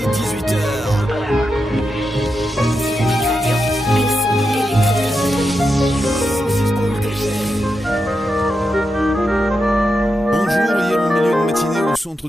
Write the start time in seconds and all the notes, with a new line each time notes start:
0.03 G#1 G#2 D#4 G#4 C5 C6
0.23 D#4 G#4 C6
0.45 G#1 G#2 D#4 G#4 D#5 C6
0.65 D#4 G#4 C#5 C6
0.86 G#1 G#2 D#4 G#4 C5 C6
1.07 D#4 G#4 A#4 C6
1.29 C2 C3 D#4 G#4 C6
1.50 D#4 G#4 A#4 C6
1.71 C2 C3 D#4 G#4 C5 C6
1.94 D#4 G#4 C6
2.14 C2 C3 D#4 G#4 C6
2.35 D#4 G#4 C6
2.56 A#1 A#2 D#4 G4 C#5 D#6
2.79 D#4 G4 D#5 D#6
3.00 A#1 A#2 D#4 G4 G5 D#6
3.21 D#4 G4 F5 D#6
3.43 A#1 A#2 D#4 G4 D#5 D#6
3.65 D#4 G4 G5 D#6
3.86 G#1 G#2 C4 G#4 G#5 D#6
4.08 C4 G#4 D#6
4.29 G#1 G#2 C4 G#4 D#6
4.51 C4 G#4 G5 D#6
4.72 G#1 G#2 C4 G#4 F5 D#6
4.94 C4 G#4 D#5 D#6
5.15 F1 F2 C#4 G#4 C#5 C#6
5.37 A#4
5.58 C#2 C#4 G#4 F5 C#6
5.81 C#5
6.03 D#2 C#4 G4 C5 D#6
6.25 A#4
6.48 G#1 G#2 C4 G#4 A#4 D#6
6.95 C4 G#4 D#6
7.61 G#4 C5
7.85 D#3 G3 D5 F5
8.07 C5 D#5
8.28 A#4 D5
8.50 G#4 C5
8.72 G4 A#4
8.94 D#4 G4
9.15 A#2 G#3 F4 G#4
9.27 G4 A#4
9.50 G#4 C5
9.61 A#4 D5
10.25 A#4 D5
10.46 D#3 A#3 D#5 G5
10.68 D5 F5
10.90 A#4 D#5
11.10 A#4 D5
11.32 G#4 C5
11.53 F4 G#4
11.74 G3 G4 A#4
11.86 G#4 C5